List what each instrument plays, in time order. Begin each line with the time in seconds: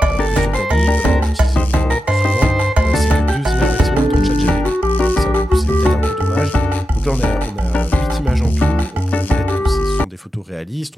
0.02 analog synth bass G1, transistor combo organ D5, bombo low, bombo rim, cowbell, long guiro
0.19 clean electric guitar D4 G4 A#4, transistor combo organ A4
0.36 clean electric guitar D4 G4 A#4, transistor combo organ A#4, bombo rim, cowbell, high conga, short guiro
0.53 transistor combo organ C5, bombo rim, short guiro
0.70 analog synth bass D2, transistor combo organ A#4, bombo rim, cowbell, long guiro
0.88 clean electric guitar D4 G4 A#4
1.04 analog synth bass D2, clean electric guitar D4 G4 C5, bombo low, bombo rim, cowbell, high conga, low conga, low timbale, short guiro
1.22 bombo rim, short guiro
1.39 analog synth bass C2, bombo low, bombo rim, cowbell, long guiro
1.56 clean electric guitar D#4 G4 C5, high conga
1.73 clean electric guitar D#4 G4 C5, bombo rim, cowbell, high conga, short guiro
1.90 transistor combo organ A#4, bombo rim, short guiro
2.07 analog synth bass G2, transistor combo organ C5, bombo rim, cowbell, long guiro
2.25 clean electric guitar D#4 G4 C5
2.42 analog synth bass G2, clean electric guitar D#4 G4 C5, bombo low, bombo rim, cowbell, high conga, short guiro
2.59 bombo rim, short guiro
2.76 analog synth bass D2, transistor combo organ C5, bombo low, bombo rim, cowbell, long guiro
2.93 clean electric guitar D4 F#4 A4, transistor combo organ A4, high conga
3.10 clean electric guitar D4 F#4 A4, transistor combo organ A4, bombo rim, cowbell, high conga, short guiro
3.28 transistor combo organ G4, bombo rim, short guiro
3.45 analog synth bass A1, transistor combo organ F#4, bombo rim, cowbell, long guiro
3.61 clean electric guitar D4 F#4 A4, high timbale
3.79 analog synth bass A1, clean electric guitar D4 F#4 A4, bombo low, bombo rim, cowbell, high conga, low conga, short guiro
3.96 clarinet D4, bombo rim, low timbale, short guiro
4.13 analog synth bass G1, bombo low, bombo rim, long guiro
4.48 clean electric guitar D4 G4 A#4, bombo rim, high conga, short guiro
4.65 clarinet F#4, bombo rim, short guiro
4.82 analog synth bass A#1, clarinet G4, bombo rim, long guiro
4.99 clean electric guitar D4 G4 A#4, clarinet F#4
5.16 analog synth bass A#1, clean electric guitar D4 G4 A#4, clarinet G4, bombo low, bombo rim, high conga, short guiro
5.33 clarinet G4, bombo rim, short guiro
5.50 analog synth bass D2, clarinet F#4, bombo low, bombo rim, long guiro
5.68 clarinet G4, high conga
5.85 clean electric guitar D4 F#4 A4, clarinet F#4, bombo rim, high conga, short guiro
6.02 clarinet A4, bombo rim, short guiro
6.20 analog synth bass F#2, bombo rim, long guiro
6.37 clean electric guitar D4 F#4 A4
6.54 analog synth bass F#2, clean electric guitar D4 F#4 A4, bombo low, bombo rim, high conga, short guiro
6.72 bombo rim, short guiro
6.89 analog synth bass G1, bombo low, bombo rim, long guiro
7.23 clean electric guitar D4 G4 A#4, bombo rim, high conga, short guiro
7.41 bombo rim, short guiro
7.58 analog synth bass A#1, bombo rim, long guiro
7.74 clean electric guitar D4 G4 A#4
7.92 analog synth bass A1, clean electric guitar D4 G4 C5, bombo low, bombo rim, high conga, short guiro
8.10 bombo rim, short guiro
8.27 analog synth bass D2, bombo low, bombo rim, long guiro
8.45 high conga
8.61 clean electric guitar D4 F#4 A4, bombo rim, high conga, short guiro
8.79 bombo rim, short guiro
8.96 analog synth bass F#2, bombo rim, long guiro
9.13 clean electric guitar D4 F#4 A4
9.30 analog synth bass F#2, clean electric guitar D4 F#4 A4, bombo low, bombo rim, high conga, short guiro
9.48 clarinet G4, bombo rim, short guiro
9.65 analog synth bass G1, bombo low, bombo rim, long guiro
10.00 clean electric guitar D4 G4 A#4, bombo rim, high conga, short guiro